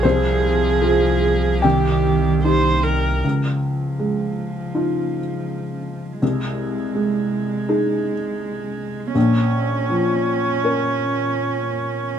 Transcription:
<<
  \new Staff \with { instrumentName = "Viola" } { \time 4/4 \key des \lydian \tempo 4 = 80 aes'2 g'4 c''8 bes'8 | r1 | r1 | r1 | }
  \new Staff \with { instrumentName = "Felt piano" } { \time 4/4 \key des \lydian << { c''2 g''4. r8 | r1 | r1 | r1 | } \\ { c,4 <f' aes'>4 c,4 <ees' g'>4 | des,4 aes4 <ees' f'>2 | c,4 aes4 <ees' aes'>2 | bes,,4 f4 <des' bes'>2 | } >> }
  \new Staff \with { instrumentName = "Cello" } { \clef bass \time 4/4 \key des \lydian f2 ees4.~ ees16 r16 | f1 | aes1 | des'1 | }
  \new Staff \with { instrumentName = "Sub bass" } { \clef bass \time 4/4 \key des \lydian c,1 | r1 | r1 | r1 | }
>>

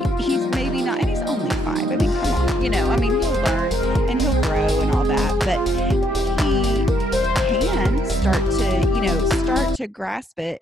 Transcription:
<<
  \new Staff \with { instrumentName = "Analog polysynth" } { \time 4/4 \key f \minor \tempo 4 = 123 f'2. ees'4 | f'4. g'8 aes'8 c''4 bes'8~ | bes'8 r8 aes'4 aes'4 f'4 | g'2 bes'8 c''4 bes'8~ |
bes'8 r8 g'4 g'4 e'8 e'8 | }
  \new Staff \with { instrumentName = "String machine" } { \time 4/4 \key f \minor << { <f g'>1 | f'1 | g''1 | e'1~ |
e'1 | } \\ { <g bes ees'>1 | <aes c'>1~ | <aes c'>1 | <g c'>1~ |
<g c'>1 | } >> }
  \new Staff \with { instrumentName = "Analog synth bass" } { \clef bass \time 4/4 \key f \minor r1 | r8 f,,16 c,16 r16 aes,,16 aes,,16 aes,,16 r8 f,,16 f,,16 r8 f,,16 f,,16 | r8 f,,16 c,16 r16 aes,,16 aes,,16 aes,,16 r8 f,,16 f,,16 r8 f,,16 f,,16 | r8 e,,16 e,,16 r16 g,,16 g,,16 g,,16 r8 e,,16 e,,16 r8 e,,16 e,,16 |
r8 e,,16 c,16 r16 g,,16 g,,16 g,,16 r8 e,,16 e,,16 r8 e,,16 e,,16 | }
  \new DrumStaff \with { instrumentName = "Drums" } \drummode { \time 4/4 <bd tamb>16 tamb16 tamb16 tamb16 <hc bd tamb>16 <hc tamb>16 tamb16 tamb16 <bd tamb>16 tamb16 tamb16 tamb16 <hc bd tamb>16 tamb16 tamb16 tamb16 | <cymc hh bd tamb>16 hh16 <hho tamb>16 <hh tamb>16 <hc hh bd>16 hh16 <hho tamb>16 <hh tamb>16 <hh bd tamb>16 <hh tamb>16 <hho tamb>16 <hh tamb>16 <hc hh bd tamb>16 hh16 <hho tamb>16 <hh tamb>16 | <hh bd tamb>16 hh16 <hho tamb>16 <hh tamb>16 <hc hh bd tamb>16 hh16 <hho tamb>16 <hh tamb>16 <hh bd tamb>16 <hh tamb>16 <hho tamb>16 <hh tamb>16 <hc hh bd>16 hh16 <hho tamb>16 <hh tamb>16 | <hh bd tamb>16 hh16 <hho tamb>16 <hh tamb>16 <hc hh bd tamb>16 hh16 <hho tamb>16 <hh tamb>16 <hh bd tamb>16 <hh tamb>16 <hho tamb>16 <hh tamb>16 <hc hh bd tamb>16 hh16 <hho tamb>16 <hh tamb>16 |
<hh bd tamb>16 hh16 <hho tamb>16 <hh tamb>16 <hc hh bd tamb>16 hh16 <hho tamb>16 <hh tamb>16 <hh bd tamb>16 <hh tamb>16 <hho tamb>16 <hh tamb>16 <hc hh bd tamb>16 <hh tamb>16 <hho tamb>16 <hh tamb>16 | }
>>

